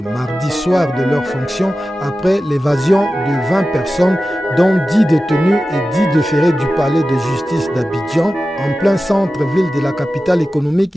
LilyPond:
<<
  \new Staff \with { instrumentName = "Oboe" } { \time 3/4 \key cis \minor \tempo 4 = 137 gis'8 e''8 dis''8 cis''8 b'8. a'16 | gis'2~ gis'8 r8 | gis''16 b''16 gis''16 b''16 gis''16 b''16 gis''16 b''16 gis''16 b''16 gis''16 b''16 | b''16 gis''16 b''16 gis''16 b''16 gis''16 b''16 gis''16 b''16 gis''16 b''16 gis''16 |
\key e \major b''16 a''16 b''16 a''16 b''16 a''16 b''16 a''16 b''16 a''16 b''16 a''16 | b''16 gis''16 b''16 gis''16 b''16 gis''16 b''16 gis''16 b''16 gis''16 b''16 gis''16 | b''4 b''4 a''4 | b''2~ b''8 r8 | }
  \new Staff \with { instrumentName = "Flute" } { \time 3/4 \key cis \minor gis''4 fis''2 | e''4 gis''4 cis'''4 | b''4 a''4 gis''4 | fis''4 e''4 gis''4 |
\key e \major a''4 b''4 a''4 | gis''4 b''4. r8 | gis''2 e''4 | dis''2~ dis''8 r8 | }
  \new Staff \with { instrumentName = "Clarinet" } { \time 3/4 \key cis \minor gis'8 e''8 dis''8 cis''8 b'8. a'16 | gis'2~ gis'8 r8 | b'8 gis''8 fis''8 e''8 dis''8. cis''16 | b'2~ b'8 r8 |
\key e \major a'8 fis''8 dis''8 cis''8 b'8. a'16 | gis'4. fis'8 e'8 fis'8 | gis'8 e''8 d''8 cis''8 b'16 a'8 gis'16 | fis'2~ fis'8 r8 | }
  \new Staff \with { instrumentName = "French horn" } { \time 3/4 \key cis \minor gis8 e'8 dis'8 cis'8 b8. a16 | gis2~ gis8 r8 | gis'16 e'16 gis'16 e'16 gis'16 e'16 gis'16 e'16 gis'16 e'16 gis'16 e'16 | gis'16 e'16 gis'16 e'16 gis'16 e'16 gis'16 e'16 gis'16 e'16 gis'16 e'16 |
\key e \major fis'16 dis'16 fis'16 dis'16 fis'16 dis'16 fis'16 dis'16 fis'16 dis'16 fis'16 dis'16 | gis'16 e'16 gis'16 e'16 gis'16 e'16 gis'16 e'16 gis'16 e'16 gis'16 e'16 | e'4 e'8 d'8 cis'4 | dis'4 dis'8 b'8 a'8 gis'8 | }
  \new Staff \with { instrumentName = "Bassoon" } { \clef bass \time 3/4 \key cis \minor gis,8 e8 dis8 cis8 b,8. a,16 | gis,2~ gis,8 r8 | e,4 e,4 e,4 | gis,4 gis,4 gis,4 |
\key e \major fis,4 fis,4 fis,4 | e,4 e,4 e,4 | e,2 a,4 | b,2~ b,8 r8 | }
>>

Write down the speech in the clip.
mardi soir de leurs fonctions après l'évasion de 20 personnes dont 10 détenus et 10 déférés du palais de justice d'Abidjan en plein centre-ville de la capitale économique